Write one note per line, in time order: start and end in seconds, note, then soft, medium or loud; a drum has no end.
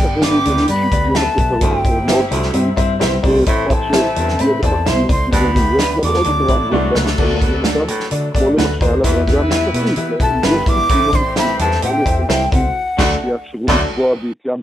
0.00 0.42 G1 loud
0.00 1.35 D3 medium
0.00 0.13 B3 medium
0.00 1.35 B3 medium
0.00 0.14 D4 medium
0.00 0.14 G4 medium
0.00 0.23 G4 medium
0.00 1.35 G4 medium
0.00 0.14 B4 medium
0.00 0.14 D5 medium
0.00 0.25 G5 medium
0.00 closed hi-hat medium
0.22 0.37 B3 medium
0.22 0.37 D4 medium
0.22 0.32 D4 medium
0.22 0.37 G4 medium
0.22 0.33 G4 medium
0.22 0.37 B4 medium
0.22 0.33 B4 medium
0.22 0.69 D5 medium
0.22 0.37 E5 medium
0.22 0.69 D6 loud
0.22 snare loud
0.22 closed hi-hat loud
0.45 0.64 D2 loud
0.45 0.65 E2 medium
0.45 0.60 B3 medium
0.45 0.60 D4 medium
0.45 0.60 G4 medium
0.45 0.61 B4 medium
0.45 0.61 D5 medium
0.45 closed hi-hat medium
0.57 snare soft
0.68 0.87 G2 loud
0.68 0.83 B3 medium
0.68 0.83 D4 medium
0.68 0.83 G4 medium
0.68 0.83 B4 medium
0.68 1.13 B4 medium
0.68 0.84 D5 loud
0.68 1.18 B5 loud
0.68 closed hi-hat medium
0.92 1.27 D2 medium
0.92 1.06 B3 medium
0.92 1.06 D4 medium
0.92 1.07 G4 medium
0.92 1.07 B4 medium
0.92 1.07 D5 loud
0.92 kick loud
0.92 closed hi-hat medium
1.15 1.29 B3 medium
1.15 1.25 D4 medium
1.15 1.30 D4 medium
1.15 1.30 G4 medium
1.15 1.25 G4 medium
1.15 1.63 A4 medium
1.15 1.30 B4 medium
1.15 1.26 B4 medium
1.15 1.30 E5 loud
1.15 1.65 A5 loud
1.15 snare loud
1.15 closed hi-hat medium
1.38 1.56 B1 medium
1.38 1.53 B3 medium
1.38 1.53 D4 medium
1.38 1.53 G4 medium
1.38 1.53 B4 medium
1.38 1.53 E5 medium
1.38 kick loud
1.38 closed hi-hat medium
1.61 2.28 G1 loud
1.61 1.81 D2 loud
1.61 3.21 C3 medium
1.61 3.21 G3 medium
1.61 1.76 C4 medium
1.61 1.76 E4 medium
1.61 3.21 E4 loud
1.61 1.76 G4 medium
1.61 2.32 G4 medium
1.61 1.77 C5 medium
1.61 1.77 E5 loud
1.61 2.32 G5 medium
1.61 kick loud
1.61 closed hi-hat loud
1.84 1.99 C4 medium
1.84 1.99 E4 medium
1.84 1.99 G4 medium
1.84 2.00 C5 medium
1.84 2.00 E5 medium
1.84 kick loud
1.84 closed hi-hat medium
2.08 2.22 C4 medium
2.08 2.22 E4 medium
2.08 2.18 E4 medium
2.08 2.23 G4 medium
2.08 2.18 G4 medium
2.08 2.23 C5 medium
2.08 2.18 C5 medium
2.08 2.23 E5 medium
2.08 snare loud
2.08 closed hi-hat loud
2.31 2.49 C2 loud
2.31 2.50 D2 loud
2.31 2.45 C4 medium
2.31 2.46 E4 medium
2.31 2.46 G4 medium
2.31 2.46 C5 medium
2.31 2.46 E5 loud
2.31 closed hi-hat medium
2.43 snare soft
2.53 2.72 G2 loud
2.53 2.69 C4 medium
2.53 2.69 E4 medium
2.53 2.69 G4 medium
2.53 2.69 C5 medium
2.53 2.69 E5 loud
2.53 closed hi-hat medium
2.76 3.02 G2 medium
2.76 2.91 C4 loud
2.76 2.92 E4 loud
2.76 2.92 G4 medium
2.76 2.92 C5 loud
2.76 2.92 E5 loud
2.76 kick loud
2.76 closed hi-hat medium
2.99 3.18 C2 medium
2.99 3.19 E2 medium
2.99 3.15 C4 loud
2.99 3.15 E4 loud
2.99 3.10 E4 medium
2.99 3.15 G4 loud
2.99 3.11 G4 loud
2.99 3.15 C5 medium
2.99 3.11 C5 medium
2.99 3.15 E5 loud
2.99 snare loud
2.99 closed hi-hat medium
3.23 3.42 C2 loud
3.23 3.43 D2 medium
3.23 3.38 C4 loud
3.23 3.38 E4 medium
3.23 3.38 G4 medium
3.23 3.38 C5 medium
3.23 3.38 D5 loud
3.23 kick loud
3.23 open hi-hat medium
3.46 4.13 A1 loud
3.46 3.66 A2 loud
3.46 5.07 C3 medium
3.46 5.06 A3 medium
3.46 3.61 C4 loud
3.46 3.61 E4 loud
3.46 5.06 E4 loud
3.46 3.62 A4 loud
3.46 3.62 C5 medium
3.46 3.62 E5 loud
3.46 kick loud
3.46 closed hi-hat loud
3.64 3.70 G#4 medium
3.64 3.73 G#5 medium
3.69 3.84 C4 medium
3.69 3.84 E4 medium
3.69 3.84 A4 medium
3.69 4.40 A4 medium
3.69 3.85 C5 medium
3.69 3.85 G5 medium
3.69 4.43 A5 loud
3.69 kick medium
3.69 closed hi-hat medium
3.93 4.08 C4 medium
3.93 4.08 E4 medium
3.93 4.03 E4 loud
3.93 4.08 A4 medium
3.93 4.03 A4 medium
3.93 4.08 C5 medium
3.93 4.04 C5 medium
3.93 4.08 E5 medium
3.93 snare loud
3.93 closed hi-hat loud
4.16 4.34 E2 medium
4.16 4.36 G2 medium
4.16 4.31 C4 medium
4.16 4.31 E4 medium
4.16 4.31 A4 medium
4.16 4.31 C5 medium
4.16 4.31 E5 medium
4.16 closed hi-hat medium
4.28 snare soft
4.39 4.58 A2 loud
4.39 4.54 C4 medium
4.39 4.54 E4 medium
4.39 4.54 A4 medium
4.39 4.63 B4 medium
4.39 4.54 C5 medium
4.39 4.54 E5 medium
4.39 4.64 B5 loud
4.39 closed hi-hat medium
4.62 4.88 E2 medium
4.62 4.77 C4 loud
4.62 4.77 E4 medium
4.62 4.77 A4 medium
4.62 4.86 A4 medium
4.62 4.78 C5 medium
4.62 4.78 D5 loud
4.62 4.90 A5 loud
4.62 kick loud
4.62 closed hi-hat medium
4.85 5.04 C2 medium
4.85 5.00 C4 medium
4.85 5.00 E4 medium
4.85 4.96 E4 medium
4.85 5.00 A4 medium
4.85 4.96 A4 medium
4.85 5.01 C5 medium
4.85 4.97 C5 medium
4.85 5.10 C5 medium
4.85 5.01 E5 loud
4.85 5.10 C6 loud
4.85 snare loud
4.85 closed hi-hat medium
5.08 5.27 C#2 medium
5.08 5.23 C4 medium
5.08 5.23 E4 medium
5.08 5.24 A4 medium
5.08 5.24 C5 medium
5.08 5.32 C5 medium
5.08 5.24 D5 medium
5.08 5.32 C6 loud
5.08 kick loud
5.08 closed hi-hat medium
5.31 5.99 D2 loud
5.31 5.51 G2 loud
5.31 6.01 D3 medium
5.31 5.46 B3 loud
5.31 6.01 B3 medium
5.31 5.47 D4 medium
5.31 5.47 G4 medium
5.31 6.01 G4 medium
5.31 5.47 B4 medium
5.31 5.99 B4 medium
5.31 5.47 D5 loud
5.31 5.99 B5 loud
5.31 kick loud
5.31 closed hi-hat loud
5.55 5.70 B3 medium
5.55 5.70 D4 medium
5.55 5.70 G4 medium
5.55 5.70 B4 medium
5.55 5.71 E5 medium
5.55 kick loud
5.55 snare soft
5.55 closed hi-hat medium
5.78 5.93 B3 medium
5.78 5.89 D4 medium
5.78 5.93 D4 medium
5.78 5.93 G4 medium
5.78 5.89 G4 medium
5.78 5.94 B4 medium
5.78 5.90 B4 medium
5.78 5.94 E5 medium
5.78 snare loud
5.78 closed hi-hat loud
6.02 6.21 D2 medium
6.02 6.20 E2 medium
6.02 6.17 B3 medium
6.02 6.17 D4 medium
6.02 6.17 G4 medium
6.02 6.17 B4 medium
6.02 6.17 D5 medium
6.02 6.91 D5 medium
6.02 6.92 D6 loud
6.02 closed hi-hat medium
6.14 snare soft
6.24 6.44 D2 loud
6.24 6.48 F#3 medium
6.24 8.78 F#3 medium
6.24 6.40 A3 medium
6.24 6.40 D4 medium
6.24 6.48 D4 medium
6.24 8.77 D4 loud
6.24 6.40 F#4 medium
6.24 6.40 A4 medium
6.24 8.77 A4 loud
6.24 6.40 D5 medium
6.24 closed hi-hat medium
6.48 6.66 A1 medium
6.48 6.63 A3 medium
6.48 6.63 D4 medium
6.48 6.71 E4 medium
6.48 6.63 F#4 medium
6.48 6.63 A4 medium
6.48 6.63 D5 loud
6.48 kick medium
6.48 closed hi-hat medium
6.71 6.90 C2 medium
6.71 6.91 E2 medium
6.71 6.82 A3 medium
6.71 6.86 A3 loud
6.71 7.39 A3 medium
6.71 6.87 D4 medium
6.71 6.82 D4 medium
6.71 7.38 F#4 medium
6.71 6.87 F#4 loud
6.71 6.82 F#4 medium
6.71 6.87 A4 loud
6.71 6.87 D5 loud
6.95 7.13 C#2 medium
6.95 7.14 D2 medium
6.95 7.10 A3 medium
6.95 7.10 D4 medium
6.95 7.10 F#4 medium
6.95 7.10 A4 medium
6.95 7.10 B4 loud
6.95 snare loud
7.07 snare loud
7.18 7.88 D2 loud
7.18 7.37 D2 medium
7.18 7.33 A3 loud
7.18 7.33 D4 loud
7.18 7.33 F#4 loud
7.18 7.33 A4 loud
7.18 7.33 D5 loud
7.18 kick loud
7.18 crash medium
7.42 7.56 A3 loud
7.42 7.57 D4 medium
7.42 7.57 F#4 medium
7.42 7.57 A4 medium
7.42 7.57 B4 medium
7.42 kick loud
7.42 closed hi-hat medium
7.64 7.74 A3 medium
7.64 7.79 A3 medium
7.64 7.75 D4 medium
7.64 7.80 D4 medium
7.64 7.80 F#4 medium
7.64 7.75 F#4 medium
7.64 7.80 A4 medium
7.64 7.80 D5 medium
7.64 snare loud
7.64 closed hi-hat loud
7.88 8.06 A2 loud
7.88 8.07 A2 medium
7.88 8.03 A3 medium
7.88 8.03 D4 medium
7.88 8.03 F#4 medium
7.88 8.03 A4 medium
7.88 8.03 B4 medium
7.88 closed hi-hat medium
8.00 snare soft
8.11 8.29 D3 loud
8.11 8.26 A3 medium
8.11 8.26 D4 medium
8.11 8.26 F#4 medium
8.11 8.26 A4 medium
8.11 8.26 D5 loud
8.11 closed hi-hat medium
8.34 8.52 A1 medium
8.34 8.49 A3 loud
8.34 8.49 D4 loud
8.34 8.49 F#4 loud
8.34 8.49 A4 medium
8.34 8.49 D5 loud
8.34 kick medium
8.34 closed hi-hat medium
8.57 8.76 D2 loud
8.57 8.67 A3 medium
8.57 8.72 A3 loud
8.57 8.72 D4 medium
8.57 8.68 D4 medium
8.57 8.72 F#4 loud
8.57 8.68 F#4 medium
8.57 8.72 A4 loud
8.57 8.73 B4 loud
8.57 snare loud
8.57 closed hi-hat medium
8.81 8.99 D#2 medium
8.81 8.95 A3 loud
8.81 8.95 D4 medium
8.81 8.96 F#4 medium
8.81 8.96 A4 medium
8.81 8.96 C5 loud
8.81 kick loud
8.81 closed hi-hat medium
9.03 9.70 E2 loud
9.03 9.23 E2 medium
9.03 10.63 G3 medium
9.03 9.18 B3 loud
9.03 9.18 E4 loud
9.03 10.64 E4 medium
9.03 9.18 G4 medium
9.03 9.19 B4 loud
9.03 10.64 B4 loud
9.03 9.19 E5 loud
9.03 kick loud
9.03 closed hi-hat loud
9.27 9.42 B3 medium
9.27 9.42 E4 medium
9.27 9.42 G4 medium
9.27 9.42 B4 medium
9.27 9.42 E5 loud
9.27 kick loud
9.27 snare soft
9.27 closed hi-hat medium
9.50 9.65 B3 loud
9.50 9.60 E4 medium
9.50 9.65 E4 medium
9.50 9.65 G4 medium
9.50 9.61 G4 medium
9.50 9.66 B4 medium
9.50 9.61 B4 medium
9.50 9.66 E5 loud
9.50 snare loud
9.50 closed hi-hat medium
9.73 9.93 E2 medium
9.73 9.91 B2 loud
9.73 9.88 B3 medium
9.73 9.88 E4 medium
9.73 9.88 G4 medium
9.73 9.89 B4 medium
9.73 9.89 E5 medium
9.73 closed hi-hat medium
9.86 snare soft
9.96 10.14 E3 loud
9.96 10.11 B3 medium
9.96 10.11 E4 medium
9.96 10.12 G4 loud
9.96 10.12 B4 medium
9.96 10.12 E5 loud
9.96 closed hi-hat medium
10.19 10.38 B1 medium
10.19 10.34 B3 medium
10.19 10.34 E4 medium
10.19 10.35 G4 medium
10.19 10.42 A4 medium
10.19 10.35 B4 medium
10.19 10.35 E5 medium
10.19 10.46 A5 loud
10.19 kick loud
10.19 closed hi-hat medium
10.42 10.61 G1 medium
10.42 10.62 G2 medium
10.42 10.57 B3 loud
10.42 10.53 E4 medium
10.42 10.57 E4 medium
10.42 10.58 G4 medium
10.42 10.53 G4 medium
10.42 10.58 B4 medium
10.42 10.67 B4 medium
10.42 10.54 B4 medium
10.42 10.58 E5 loud
10.42 10.70 B5 loud
10.42 snare loud
10.42 closed hi-hat medium
10.66 10.84 G#1 loud
10.66 10.85 E2 medium
10.66 10.81 B3 medium
10.66 10.81 E4 medium
10.66 10.81 G4 medium
10.66 10.81 B4 medium
10.66 11.14 D5 medium
10.66 10.81 E5 medium
10.66 11.17 D6 loud
10.66 kick loud
10.66 closed hi-hat medium
10.89 11.56 A1 loud
10.89 11.08 A2 medium
10.89 12.49 E3 medium
10.89 11.04 C4 medium
10.89 12.49 C4 medium
10.89 11.04 E4 medium
10.89 12.49 G4 loud
10.89 11.04 A4 medium
10.89 11.05 C5 medium
10.89 11.05 E5 loud
10.89 kick loud
10.89 closed hi-hat loud
11.13 11.27 C4 medium
11.13 11.27 E4 medium
11.13 11.27 A4 medium
11.13 11.28 C5 medium
11.13 11.37 C5 medium
11.13 11.28 D5 loud
11.13 11.37 C6 loud
11.13 kick loud
11.13 closed hi-hat medium
11.36 11.46 C4 medium
11.36 11.51 C4 medium
11.36 11.51 E4 medium
11.36 11.46 E4 medium
11.36 11.51 A4 medium
11.36 11.47 A4 medium
11.36 11.51 C5 medium
11.36 11.51 G5 medium
11.36 11.59 B5 loud
11.36 snare loud
11.36 closed hi-hat loud
11.59 11.77 E2 loud
11.59 11.78 G2 medium
11.59 11.74 C4 medium
11.59 11.74 E4 medium
11.59 11.74 A4 medium
11.59 11.82 A4 medium
11.59 11.74 C5 medium
11.59 11.74 E5 medium
11.59 11.81 A5 medium
11.59 closed hi-hat medium
11.71 snare soft
11.82 12.00 A2 loud
11.82 11.97 C4 medium
11.82 11.97 E4 medium
11.82 12.27 G4 medium
11.82 11.97 A4 medium
11.82 11.97 C5 medium
11.82 11.97 E5 loud
11.82 12.26 G5 loud
11.82 closed hi-hat medium
12.05 12.24 E2 medium
12.05 12.20 C4 medium
12.05 12.20 E4 medium
12.05 12.20 A4 medium
12.05 12.20 C5 medium
12.05 12.20 E5 loud
12.05 kick medium
12.05 closed hi-hat medium
12.28 12.46 C2 loud
12.28 12.43 C4 medium
12.28 12.39 C4 loud
12.28 12.43 E4 medium
12.28 12.39 E4 loud
12.28 12.51 G4 medium
12.28 12.43 A4 medium
12.28 12.39 A4 loud
12.28 12.43 C5 medium
12.28 12.43 E5 loud
12.28 12.52 G5 loud
12.28 snare loud
12.28 closed hi-hat medium
12.52 12.70 C#2 loud
12.52 12.66 C4 medium
12.52 12.66 E4 medium
12.52 12.75 F#4 medium
12.52 12.67 A4 medium
12.52 12.67 C5 medium
12.52 12.67 E5 medium
12.52 13.41 F#5 loud
12.52 kick loud
12.52 closed hi-hat medium
12.98 13.10 D2 loud
12.98 13.14 D2 loud
12.98 13.10 D3 loud
12.98 13.11 A3 loud
12.98 13.15 A3 loud
12.98 13.14 D4 loud
12.98 13.14 F#4 loud
12.98 13.10 F#4 loud
12.98 13.15 F#4 loud
12.98 13.14 A4 loud
12.98 13.15 A4 loud
12.98 13.14 D5 loud
12.98 13.14 F#5 loud
12.98 kick loud
12.98 snare loud
12.98 crash medium
13.67 13.84 D2 loud
13.67 13.80 F#2 loud
13.67 13.80 D3 loud
13.67 13.84 F#3 loud
13.67 13.80 A3 loud
13.67 13.83 D4 medium
13.67 13.84 D4 loud
13.67 13.84 F#4 loud
13.67 13.84 F#4 medium
13.67 13.80 F#4 loud
13.67 13.84 A4 loud
13.67 13.84 A4 medium
13.67 13.84 D5 loud
13.67 13.84 F#5 loud
13.67 kick loud
13.67 snare loud
13.67 crash medium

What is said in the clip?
כך הם מעוניינים שתהיינה כותרות. הם מאוד שמחים אה, כך שיהיה בכך דיון ציבורי. יש גם עוד ברנז'ות שהנושא מעניין אותם, כמו למשל הברנז'ה המשפטית. אה, אם יש כיסים עמוקים ואפשר לייצר חוקים שיאפשרו לתבוע בעטיים